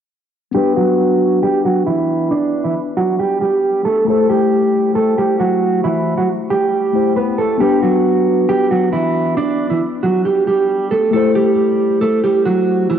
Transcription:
0.52 clean electric guitar G3 G4, tine electric piano B3 D4
0.57 tine electric piano B4
0.76 clean electric guitar F#3 F#4
1.43 clean electric guitar G3 G4
1.65 clean electric guitar F#3 F#4
1.87 clean electric guitar E3 E4
2.31 clean electric guitar D4 D5
2.64 clean electric guitar E3 E4
2.97 clean electric guitar F#3 F#4
3.19 clean electric guitar G3 G4
3.41 clean electric guitar G3 G4
3.85 clean electric guitar A3 A4
4.05 tine electric piano A3 E4, clean electric guitar A3 A4
4.10 tine electric piano C5
4.29 clean electric guitar G3 G4
4.95 clean electric guitar A3 A4
5.18 clean electric guitar G3 G4
5.40 clean electric guitar F#3 F#4
5.84 clean electric guitar E3 E4
6.17 clean electric guitar F#3 F#4
6.50 clean electric guitar G3 G4
6.93 tine electric piano A3 E4 C5
7.16 clean electric guitar B3 B4
7.38 clean electric guitar A3 A4
7.57 clean electric guitar G3 G4, tine electric piano B3 D4
7.63 tine electric piano B4
7.82 clean electric guitar F#3 F#4
8.49 clean electric guitar G3 G4
8.71 clean electric guitar F#3 F#4
8.93 clean electric guitar E3 E4
9.37 clean electric guitar D4 D5
9.70 clean electric guitar E3 E4
10.03 clean electric guitar F#3 F#4
10.25 clean electric guitar G3 G4
10.47 clean electric guitar G3 G4
10.91 clean electric guitar A3 A4
11.11 tine electric piano A3 E4, clean electric guitar A3 A4
11.16 tine electric piano C5
11.35 clean electric guitar G3 G4
12.01 clean electric guitar A3 A4
12.24 clean electric guitar G3 G4
12.45 clean electric guitar F#3 F#4
12.90 clean electric guitar E3 E4

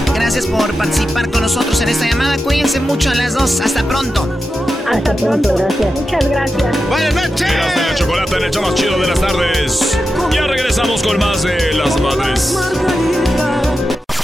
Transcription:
0.07 fretless electric bass D#2, tine electric piano C#4 F4 G4 A#4, kick, closed hi-hat
0.20 closed hi-hat
0.33 closed hi-hat
0.45 fretless electric bass F2, closed hi-hat
0.59 snare
0.71 fretless electric bass D#2, snare
0.83 fretless electric bass D#3, tine electric piano C#4 F4 G4 A#4, closed hi-hat
0.96 kick, snare, closed hi-hat
1.09 fretless electric bass D#2, closed hi-hat
1.34 fretless electric bass F2, tine electric piano C#4 F4 G4 A#4, kick, closed hi-hat
1.47 closed hi-hat
1.61 snare
1.72 fretless electric bass D#2, tine electric piano C#4 F4 G4 A#4, kick
1.86 fretless electric bass D#3, open hi-hat
1.98 closed hi-hat
2.10 fretless electric bass D#2, tine electric piano C#4 F4 G4 A#4, kick, closed hi-hat
2.24 closed hi-hat
2.38 closed hi-hat
2.50 fretless electric bass F2, kick, closed hi-hat
2.64 snare
2.75 fretless electric bass D#2
2.88 fretless electric bass D#3, tine electric piano C#4 F4 G4 A#4, closed hi-hat
3.01 kick, closed hi-hat
3.14 fretless electric bass D#2, closed hi-hat
3.27 closed hi-hat
3.39 fretless electric bass F2, tine electric piano C#4 F4 G4 A#4, kick, closed hi-hat
3.52 closed hi-hat
3.66 snare
3.77 fretless electric bass C2, tine electric piano C#4 F4 G4 A#4, kick, closed hi-hat
3.91 fretless electric bass G1, open hi-hat
4.03 fretless electric bass G#1, closed hi-hat
4.15 fretless electric bass A#1, tine electric piano C#4 F4 G#4 C5, kick, closed hi-hat
4.41 closed hi-hat
4.53 fretless electric bass C2, tine electric piano C#4 F4 G#4 C5, closed hi-hat
4.68 snare
4.92 fretless electric bass A#1, tine electric piano C#4 F4 G#4 C5, closed hi-hat
5.05 kick, closed hi-hat
5.18 fretless electric bass A#2, closed hi-hat
5.32 closed hi-hat
5.44 fretless electric bass C2, kick, closed hi-hat
5.56 tine electric piano C#4 F4 G#4 C5, closed hi-hat
5.70 snare
5.82 fretless electric bass C#2, tine electric piano D#5, kick
5.95 fretless electric bass F1, tine electric piano F5, closed hi-hat
6.08 fretless electric bass G1, tine electric piano G#5, closed hi-hat
6.20 fretless electric bass G#1, tine electric piano D#4 F4 A#4 C5, kick, closed hi-hat
6.33 closed hi-hat
6.47 closed hi-hat
6.59 fretless electric bass A#1, tine electric piano D#4 F4 A#4 C5, kick, closed hi-hat
6.73 snare
6.85 fretless electric bass G#1
6.98 fretless electric bass G#2, tine electric piano D#4 F4 A#4 C5, closed hi-hat
7.11 kick, snare, closed hi-hat
7.23 fretless electric bass A#1, closed hi-hat
7.37 closed hi-hat
7.49 fretless electric bass C2, tine electric piano D#5, kick, closed hi-hat
7.62 closed hi-hat
7.76 tine electric piano F5, snare
7.88 fretless electric bass G1, tine electric piano C5, closed hi-hat
8.01 fretless electric bass F1, tine electric piano D#4 G4 G#4 C5, kick, closed hi-hat
8.14 fretless electric bass G1, closed hi-hat
8.26 fretless electric bass F1, closed hi-hat
8.39 closed hi-hat
8.53 closed hi-hat
8.64 fretless electric bass G1, tine electric piano D#4 G4 G#4 C5, closed hi-hat
8.79 snare
8.90 fretless electric bass F1, closed hi-hat
9.03 fretless electric bass F2, tine electric piano D#4 G4 G#4 C5, closed hi-hat
9.16 kick, snare, closed hi-hat
9.28 fretless electric bass G1, closed hi-hat
9.54 fretless electric bass G#1, kick, closed hi-hat
9.67 tine electric piano D#4 G4 G#4 C5, closed hi-hat
9.81 snare
9.93 fretless electric bass F1, tine electric piano D#4 G4 G#4 C5, kick
10.05 fretless electric bass F1, closed hi-hat
10.18 fretless electric bass G1, closed hi-hat
10.31 fretless electric bass F1, tine electric piano D#4 G4 G#4 C5, kick, closed hi-hat
10.58 closed hi-hat
10.69 fretless electric bass G1, tine electric piano D#4 G4 G#4 C5, kick, closed hi-hat
10.84 snare
10.96 fretless electric bass F1, snare
11.08 fretless electric bass F2, tine electric piano D#4 G4 G#4 C5, closed hi-hat
11.21 kick, snare, closed hi-hat
11.34 fretless electric bass G1, closed hi-hat
11.47 closed hi-hat
11.59 fretless electric bass G#1, kick, closed hi-hat
11.72 tine electric piano D#4 G4 G#4 C5, closed hi-hat
11.85 fretless electric bass C2, tine electric piano F5, snare
11.97 tine electric piano D#5, kick, closed hi-hat
12.11 fretless electric bass G1, tine electric piano C5, closed hi-hat
12.23 fretless electric bass G#1, tine electric piano G#4, closed hi-hat
12.36 fretless electric bass A#1, tine electric piano C#4 F4 G#4 C5, kick, closed hi-hat
12.49 closed hi-hat
12.62 closed hi-hat
12.74 fretless electric bass C2, tine electric piano C#4 F4 G#4 C5, closed hi-hat
12.87 fretless electric bass A#1, snare
12.99 snare, closed hi-hat
13.13 tine electric piano C#4 F4 G#4 C5, closed hi-hat
13.26 kick, snare, closed hi-hat
13.38 fretless electric bass A#2, closed hi-hat
13.64 fretless electric bass C2, kick, closed hi-hat
13.77 tine electric piano C#4 F4 G#4 C5, closed hi-hat
13.90 snare

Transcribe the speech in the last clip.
Gracias por participar con nosotros en esta llamada. Cuídense mucho a las dos. Hasta pronto. Hasta pronto, gracias. Muchas gracias. Buenas noches. De la chocolate en el más chido de las tardes. Ya regresamos con más de las madres.